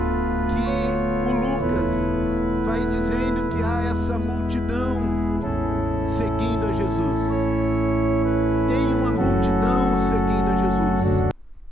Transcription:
0.00 1.58 D1 medium
0.00 1.58 D2 medium
0.00 1.58 A3 soft
0.00 1.58 B3 soft
0.00 1.58 F4 soft
0.00 0.64 B4 medium
0.66 1.58 C#5 medium
1.61 3.47 E1 soft
1.61 3.48 E2 soft
1.61 3.48 A3 soft
1.61 3.48 B3 soft
1.61 3.47 E4 soft
1.61 4.92 B4 medium
3.51 5.39 E1 soft
3.51 5.39 E2 soft
3.51 5.39 G#3 soft
3.51 5.39 B3 soft
3.51 5.39 E4 soft
4.95 5.36 G#4 medium
5.43 9.14 A1 medium
5.43 9.14 A2 medium
5.43 9.14 A3 soft
5.43 9.14 C#4 soft
5.43 9.14 E4 soft
5.43 7.27 A4 medium
7.30 8.22 C#5 medium
8.25 9.15 B4 medium
9.17 11.00 F#1 medium
9.17 11.00 F#2 medium
9.17 10.99 A3 soft
9.17 11.00 C#4 soft
9.17 11.00 F#4 soft
9.17 11.00 A4 loud
11.04 11.31 D1 medium
11.04 11.31 D2 medium
11.04 11.31 A3 soft
11.04 11.31 D4 soft
11.04 11.31 F#4 medium

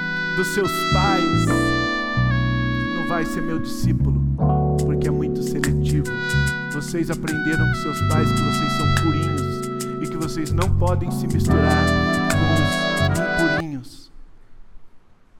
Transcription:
0.00 1.01 E3 medium
0.00 1.02 G3 medium
0.00 1.02 B3 medium
0.00 1.03 D4 medium
0.00 1.03 F#4 medium
0.00 0.63 B4 medium
0.64 1.43 E5 loud
0.64 muted fingered electric bass stroke soft
0.92 1.04 D2 medium
1.06 1.47 E3 soft
1.06 1.48 G3 soft
1.06 1.48 B3 soft
1.06 1.46 D4 soft
1.06 1.49 E4 soft
1.33 1.50 A1 medium
1.47 1.83 B1 medium
1.47 4.35 A3 soft
1.47 4.36 B3 medium
1.47 4.35 D4 medium
1.47 2.32 D5 medium
1.51 4.37 E4 medium
2.17 2.83 B1 medium
2.31 3.97 C#5 medium
3.59 muted fingered electric bass stroke soft
3.83 3.96 B1 medium
4.00 4.33 C#2 medium
4.38 5.29 D2 medium
4.38 7.68 D3 medium
4.38 7.68 F#3 medium
4.38 7.69 A3 medium
4.38 7.69 B3 medium
4.43 4.49 F4 medium
4.49 7.73 F#4 medium
4.79 maracas medium
5.04 maracas soft
5.46 maracas soft
5.64 5.99 D2 medium
5.64 finger snap medium
5.64 maracas medium
5.89 maracas soft
6.05 6.85 B4 loud
6.05 maracas soft
6.30 6.46 C#2 medium
6.30 maracas soft
6.47 maracas medium
6.71 maracas soft
6.88 maracas soft
7.13 maracas soft
7.27 7.33 G5 medium
7.27 finger snap soft
7.27 maracas soft
7.32 7.75 F#5 loud
7.32 muted fingered electric bass stroke soft
7.53 maracas soft
7.58 7.71 B1 medium
7.73 10.64 E5 medium
7.96 maracas soft
8.00 8.16 G1 medium
8.10 11.01 C#3 medium
8.10 11.02 G3 medium
8.10 maracas soft
8.15 8.49 A1 medium
8.15 11.02 A3 medium
8.15 11.03 B3 medium
8.15 11.03 F#4 medium
8.37 maracas soft
8.53 maracas soft
8.79 maracas soft
8.83 9.50 F#1 medium
8.97 finger snap medium
8.97 maracas medium
9.22 maracas soft
9.38 maracas soft
9.63 maracas soft
9.80 maracas medium
10.05 maracas soft
10.21 muted fingered electric bass stroke soft
10.21 maracas soft
10.46 10.62 F#1 medium
10.46 maracas soft
10.62 finger snap soft
10.62 maracas soft
10.66 10.99 F#1 medium
10.87 maracas soft
11.06 11.47 C#3 soft
11.06 11.46 G3 soft
11.06 11.48 A3 soft
11.06 11.47 B3 soft
11.06 11.49 F#4 medium
11.30 11.45 F#1 medium
11.30 maracas soft
11.44 13.60 D3 medium
11.44 13.60 E3 medium
11.44 13.60 G3 medium
11.44 13.60 B3 medium
11.44 13.60 E4 medium
11.44 maracas medium
11.49 12.03 E1 loud
11.49 13.60 B3 medium
11.49 13.60 D4 medium
11.49 13.60 G4 medium
11.49 12.35 D5 loud
11.70 maracas soft
11.87 maracas soft
12.13 muted fingered electric bass stroke soft
12.13 maracas soft
12.30 12.66 G1 medium
12.30 13.09 C#5 medium
12.30 finger snap medium
12.30 maracas medium
12.56 maracas soft
12.72 maracas soft
12.97 13.12 F#1 medium
12.97 maracas soft
13.09 13.18 A#4 medium
13.15 13.59 B4 medium
13.15 maracas medium
13.39 maracas soft

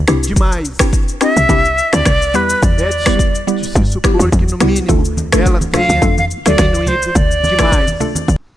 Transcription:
0.08 1.02 C2 loud
0.08 0.34 C4 medium
0.08 0.34 D4 medium
0.08 0.34 E4 medium
0.08 0.34 G4 medium
0.08 finger snap medium
0.08 cross-stick loud
0.08 shaker medium
0.23 shaker medium
0.36 kick loud
0.36 shaker medium
0.52 shaker medium
0.65 shaker medium
0.79 1.18 C4 medium
0.79 1.18 D4 medium
0.79 1.18 E4 medium
0.79 1.18 G4 medium
0.79 finger snap medium
0.79 kick medium
0.79 cross-stick loud
0.79 shaker medium
0.93 kick loud
0.93 shaker medium
1.08 shaker medium
1.21 1.47 C4 medium
1.21 1.47 D4 medium
1.21 1.48 E4 medium
1.21 1.48 G4 medium
1.21 1.96 E5 loud
1.21 finger snap medium
1.21 cross-stick medium
1.21 shaker medium
1.37 1.46 C2 medium
1.37 shaker medium
1.49 1.81 C2 loud
1.49 1.66 C4 medium
1.49 1.66 D4 medium
1.49 1.66 E4 medium
1.49 1.66 G4 loud
1.49 kick loud
1.49 shaker medium
1.65 shaker soft
1.78 shaker medium
1.93 2.03 D2 loud
1.93 2.07 C4 medium
1.93 2.07 D4 medium
1.93 2.07 E4 medium
1.93 2.07 G4 medium
1.93 2.37 D5 loud
1.93 finger snap medium
1.93 cross-stick medium
1.93 shaker medium
2.05 2.36 C2 medium
2.05 finger snap medium
2.05 kick medium
2.05 cross-stick loud
2.05 shaker medium
2.22 shaker medium
2.34 2.55 E2 loud
2.34 3.00 G3 medium
2.34 3.00 B3 medium
2.34 3.00 E4 medium
2.34 3.00 G4 loud
2.34 2.65 B4 medium
2.34 shaker medium
2.49 shaker medium
2.63 3.43 E2 loud
2.63 3.76 D5 loud
2.63 kick loud
2.63 shaker medium
2.78 shaker medium
2.91 shaker medium
3.06 3.44 G3 medium
3.06 3.44 B3 medium
3.06 3.44 E4 medium
3.06 3.45 G4 medium
3.06 finger snap medium
3.06 kick medium
3.06 cross-stick loud
3.06 shaker medium
3.19 kick loud
3.19 shaker medium
3.35 shaker medium
3.47 3.74 G3 medium
3.47 3.74 B3 medium
3.47 3.74 E4 medium
3.47 3.74 G4 medium
3.47 shaker medium
3.63 shaker medium
3.75 3.96 G2 loud
3.75 kick loud
3.75 shaker medium
3.91 shaker medium
4.04 4.21 G3 medium
4.04 4.21 B3 medium
4.04 4.21 E4 medium
4.04 4.21 G4 medium
4.04 finger snap medium
4.04 kick loud
4.04 cross-stick loud
4.04 shaker medium
4.19 4.29 E2 loud
4.19 shaker medium
4.32 4.53 E2 loud
4.32 kick medium
4.32 shaker medium
4.48 shaker medium
4.60 4.81 C2 medium
4.60 4.87 G3 medium
4.60 4.87 B3 medium
4.60 4.87 E4 medium
4.60 4.87 G4 medium
4.60 finger snap medium
4.60 cross-stick medium
4.60 shaker medium
4.76 shaker medium
4.88 5.85 D2 loud
4.88 5.29 A3 medium
4.88 5.29 D4 medium
4.88 5.29 F4 medium
4.88 5.29 A4 loud
4.88 kick loud
4.88 low conga medium
4.88 shaker medium
5.05 shaker medium
5.17 high conga medium
5.17 shaker medium
5.32 5.71 A3 medium
5.32 5.71 D4 medium
5.32 5.71 F4 medium
5.32 5.71 A4 medium
5.32 finger snap medium
5.32 kick medium
5.32 cross-stick loud
5.32 shaker medium
5.46 kick loud
5.46 shaker medium
5.61 high conga medium
5.61 shaker medium
5.74 6.00 A3 medium
5.74 6.00 D4 medium
5.74 6.00 F4 medium
5.74 6.00 A4 medium
5.74 6.15 F5 loud
5.74 finger snap medium
5.74 cross-stick medium
5.74 low conga medium
5.74 shaker medium
5.89 5.99 D2 medium
5.89 high conga medium
5.89 shaker medium
6.02 6.34 F2 loud
6.02 6.18 A3 medium
6.02 6.19 D4 medium
6.02 6.19 F4 medium
6.02 6.19 A4 loud
6.02 kick loud
6.02 shaker medium
6.18 6.25 F5 loud
6.18 high conga medium
6.18 shaker medium
6.31 shaker medium
6.46 6.55 D2 medium
6.46 6.60 A3 medium
6.46 6.60 D4 medium
6.46 6.60 F4 medium
6.46 6.60 A4 medium
6.46 6.89 D5 loud
6.46 finger snap medium
6.46 cross-stick medium
6.46 shaker medium
6.58 6.88 D2 loud
6.58 finger snap medium
6.58 kick medium
6.58 cross-stick loud
6.58 shaker medium
6.75 shaker medium
6.87 7.08 C2 medium
6.87 7.18 C5 medium
6.87 low conga medium
6.87 shaker medium
7.02 shaker medium
7.15 7.96 D2 loud
7.15 8.29 D5 loud
7.15 kick loud
7.15 low conga medium
7.15 shaker medium
7.31 shaker medium
7.44 high conga medium
7.44 shaker medium
7.59 7.97 A3 medium
7.59 7.97 D4 medium
7.59 7.97 F4 medium
7.59 7.97 A4 medium
7.59 finger snap medium
7.59 kick medium
7.59 cross-stick loud
7.59 shaker medium
7.72 kick loud
7.72 shaker medium
7.88 high conga medium
7.88 shaker medium
8.00 8.27 A3 medium
8.00 8.27 D4 medium
8.00 8.27 F4 medium
8.00 8.27 A4 medium
8.00 low conga medium
8.00 shaker medium
8.15 high conga medium
8.15 shaker medium
8.28 8.36 D2 loud
8.28 kick loud
8.28 shaker medium

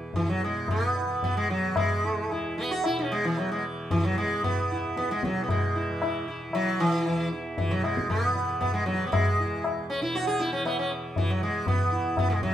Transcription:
0.00 2.26 E2 soft
0.00 0.45 B2 medium
0.00 1.06 E3 medium
0.14 0.29 E3 medium
0.14 tabla tin medium
0.14 tabla ge medium
0.29 0.42 F#3 medium
0.44 2.88 B2 soft
0.44 0.70 G#3 medium
0.68 1.23 B3 medium
0.68 tabla na medium
0.68 tabla ge medium
0.95 tabla te medium
1.06 1.68 E3 medium
1.23 1.37 B3 medium
1.23 tabla tin medium
1.23 tabla ge medium
1.37 1.49 G#3 medium
1.50 1.76 F#3 medium
1.68 3.50 E3 soft
1.76 2.59 G#3 medium
1.76 tabla na medium
1.76 tabla ge medium
2.04 2.28 E4 soft
2.27 4.70 E2 medium
2.27 tabla na medium
2.31 2.56 E4 soft
2.58 2.70 B3 medium
2.71 2.84 F#4 medium
2.84 2.98 E4 medium
2.84 tabla na medium
2.88 5.31 B2 soft
2.99 3.12 C#4 medium
3.12 3.25 G#3 medium
3.25 3.38 E3 medium
3.37 3.50 F#3 medium
3.37 tabla na medium
3.50 4.10 E3 medium
3.50 3.63 G#3 medium
3.91 4.04 E3 medium
3.91 tabla tin medium
3.91 tabla ge medium
4.05 4.17 F#3 medium
4.10 5.90 E3 medium
4.18 4.44 G#3 medium
4.44 4.96 B3 medium
4.44 tabla na medium
4.44 tabla ge medium
4.71 7.09 E2 medium
4.71 4.95 E4 soft
4.97 5.10 B3 medium
4.97 tabla te medium
5.10 5.24 G#3 medium
5.10 tabla te medium
5.23 5.43 F#3 medium
5.23 tabla ke medium
5.31 7.67 B2 medium
5.36 tabla te medium
5.43 5.50 B3 medium
5.49 6.25 G#3 medium
5.49 tabla na medium
5.49 tabla ge medium
5.75 6.00 E4 soft
5.90 6.50 E3 soft
6.02 6.26 E4 soft
6.02 tabla na medium
6.28 6.52 E4 soft
6.50 8.27 E3 medium
6.50 tabla na medium
6.55 6.81 F#3 medium
6.80 7.29 E3 medium
7.06 9.44 E2 soft
7.06 7.31 E4 soft
7.06 tabla na medium
7.32 7.56 E4 soft
7.58 7.72 E3 medium
7.58 tabla tin medium
7.58 tabla ge medium
7.67 10.01 B2 medium
7.67 7.84 F#3 medium
7.84 8.09 G#3 medium
7.84 tabla na medium
7.97 tabla ke soft
8.10 8.59 B3 medium
8.10 tabla na medium
8.10 tabla ge medium
8.27 8.85 E3 soft
8.35 tabla te medium
8.61 8.73 B3 medium
8.61 tabla na medium
8.61 tabla ge medium
8.74 8.86 G#3 medium
8.85 10.59 E3 medium
8.85 9.06 F#3 medium
8.85 tabla te medium
9.07 9.12 B3 medium
9.12 9.85 G#3 medium
9.12 tabla na medium
9.12 tabla ge medium
9.39 9.63 E4 soft
9.45 11.74 E2 soft
9.64 tabla na medium
9.90 10.02 C#4 medium
10.01 12.31 B2 medium
10.01 10.15 E4 medium
10.15 10.27 F#4 medium
10.15 tabla te medium
10.27 10.41 G#4 medium
10.40 10.52 E4 medium
10.40 tabla te medium
10.53 10.65 C#4 medium
10.59 11.16 E3 medium
10.65 10.78 B3 medium
10.65 tabla na medium
10.79 10.90 C#4 medium
10.91 tabla na soft
11.16 12.54 E3 soft
11.16 11.30 E3 medium
11.16 tabla tin medium
11.16 tabla ge medium
11.30 11.42 F#3 medium
11.43 11.67 G#3 medium
11.67 12.18 B3 medium
11.67 tabla na medium
11.67 tabla ge medium
11.74 12.54 E2 soft
11.92 12.15 E4 soft
12.17 12.29 B3 medium
12.17 tabla na medium
12.17 tabla ge medium
12.30 12.54 B2 soft
12.30 12.42 G#3 medium
12.42 12.54 F#3 medium
12.42 tabla ge medium

